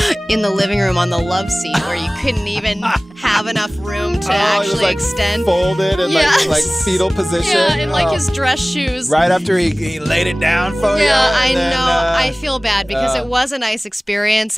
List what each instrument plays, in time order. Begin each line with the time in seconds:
Already playing: tine electric piano F3 A#3 D#4 G#4, analog synth lead F5
0.00 kick, closed hi-hat
0.13 analog synth lead D#5
0.29 upright bass F3, analog synth lead D#5, closed hi-hat
0.59 analog synth lead F5, snare, closed hi-hat
0.73 upright bass B2
0.89 analog synth lead D#5, kick, closed hi-hat
1.17 upright bass F#2, tine electric piano F3 A#3 D#4 G#4, analog synth lead F5, kick, closed hi-hat
1.48 kick, closed hi-hat
1.77 upright bass F2, snare, closed hi-hat
2.07 kick, closed hi-hat
2.22 upright bass F#2
2.37 kick, closed hi-hat
2.66 upright bass F#3, closed hi-hat
2.96 kick, snare, closed hi-hat
3.24 upright bass F#3, tine electric piano A#3 D#4 F4 G#4, closed hi-hat
3.55 snare, closed hi-hat
3.69 upright bass C#2
3.85 analog synth lead F4, closed hi-hat
4.13 upright bass D#2, tine electric piano F3 A#3 D#4 G4, analog synth lead G4, kick, closed hi-hat
4.44 analog synth lead A#4, closed hi-hat
4.73 upright bass C#2, snare, closed hi-hat
5.03 analog synth lead B4, kick, closed hi-hat
5.18 upright bass D#2, analog synth lead B4
5.33 analog synth lead A#4, closed hi-hat
5.62 upright bass D#3, closed hi-hat
5.92 analog synth lead G4, kick, closed hi-hat
6.21 upright bass D#3, closed hi-hat
6.51 analog synth lead A#4, snare, closed hi-hat
6.66 upright bass D#2
6.81 kick, closed hi-hat
7.09 upright bass F2, tine electric piano F3 A#3 D#4 G#4, analog synth lead G#4, kick, closed hi-hat
7.40 kick, closed hi-hat
7.69 upright bass B1, snare, closed hi-hat
7.99 kick, closed hi-hat
8.14 upright bass F2
8.28 kick, snare, closed hi-hat
8.58 upright bass F3, closed hi-hat
8.87 kick, snare
9.17 tine electric piano F3 A#3 D#4 F4, upright bass F3
9.27 high tom
9.46 mid tom
9.62 upright bass G#1
9.66 mid tom
9.86 floor tom
10.04 upright bass G#1, tine electric piano D#3 G#3 C#4, analog synth lead B4, snare, ride bell
10.09 tine electric piano F#4